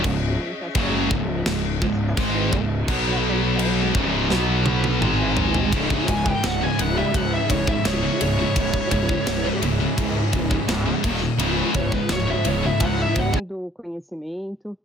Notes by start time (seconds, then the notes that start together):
Already playing: C#4 G#4 D#5 E5
0.04 C#1 C#2 G#2, kick, crash
0.75 F#1 F#2 C#3 F#3, kick, crash
1.11 C#1 C#2 G#2, kick
1.46 C#1 C#2 G#2, snare, crash
1.82 C#1 C#2 G#2, kick
2.17 G#1 G#2 D#3 G#3, kick, crash
2.53 C#1 C#2 G#2, kick
2.87 B1 B2 F#3 B3 F#4 C#5 B5, kick, crash
3.59 crash
3.94 C#1 C#2 G#2 C#3 C#4 G#4 D#5 E5, kick
4.30 B1 B2 F#3 B3 F#4 C#5 B5, snare
4.66 high tom
4.84 high tom
5.00 G#1 G#2 D#3 G#3 D#4 G#4 G#5, mid tom
5.37 floor tom
5.54 floor tom
5.71 C#1 C#2 G#2 C#3 G#3 C#4 E4 G#4 D#5 E5, kick, ride
5.90 kick
6.08 C#1 C#2 G#2 G#5, kick, ride
6.26 C#2 G#2 G5, kick
6.43 C#1 C#2 G#2 F#5, snare, ride
6.61 C#2 G#2 G#5
6.78 C#1 C#2 G#2 C#3 G#3 E4 F#5, ride
6.97 C#2 G#2 E5
7.14 C#2 G#2 F#5, kick, ride
7.33 E5
7.49 C#1 C#2 G#2 C#5, kick, ride
7.67 C#2 G#2 E5, kick
7.84 C#1 C#2 G#2 C#3 G#3 E4 C#5, snare, ride
8.03 C#2 G#2
8.21 C#1 C#2 G#2 C#5, ride
8.39 C#2 G#2
8.56 C#1 C#2 G#2 C#3 G#3 E4 C#5, kick, ride
8.74 kick
8.91 C#1 C#2 G#2, kick, ride
9.09 C#2 G#2, kick
9.26 C#1 C#2 G#2, snare, ride
9.45 C#2 G#2
9.61 C#1 C#2 G#2 C#3 G#3 E4, ride
9.80 C#2 G#2
9.97 C#2 G#2, kick, ride
10.32 C#1 C#2 G#2, kick, ride
10.50 C#2 G#2, kick
10.68 C#1 C#2 G#2 C#3 G#3 E4, snare, ride
10.86 C#2 G#2
11.03 D#1 D#2 A#2 D#3 A#3 D#5, kick, ride
11.21 D#2 A#2
11.38 C#1 C#2 G#2 C#3 G#3 E4, ride
11.74 C#1 C#2 G#2 C#5, kick, ride
11.92 C#2 G#2 B4, kick
12.09 C#1 C#2 G#2 C#5, snare, ride
12.27 C#2 G#2 E5
12.44 C#1 C#2 G#2 C#3 G#3 E4 C#5, ride
12.63 C#2 G#2 E5
12.80 C#2 G#2, kick, ride
12.84 F#5
13.02 E5
13.16 C#1 C#2 G#2 F#5, kick, ride
13.33 C#2 G#2 G#5, kick